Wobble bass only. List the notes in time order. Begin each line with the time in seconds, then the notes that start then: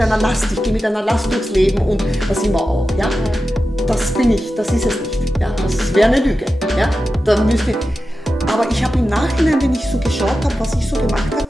Already playing: E1
0.65 E1
1.24 E1
1.55 E1
1.77 E1
2.44 E1
2.66 B1
2.89 E1
3.34 E1
3.56 E1
4.23 E1
4.82 E1
5.13 E1
5.35 E1
6.02 E1
6.25 D1
6.70 B1
7.06 D1
7.14 C2
7.81 C2
8.41 C2
8.71 C2
8.93 C2
9.61 C2
9.83 G1
10.05 C2
10.50 D1
10.73 D1
11.40 D1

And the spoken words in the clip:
einer Last, ich gehe mit einer Last durchs Leben und was immer auch. Ja? ja. Das bin ich, das ist es nicht. Ja? ja. Das wäre eine Lüge. Ja? Da müsste, aber ich habe im Nachhinein, wenn ich so geschaut habe, was ich so gemacht habe,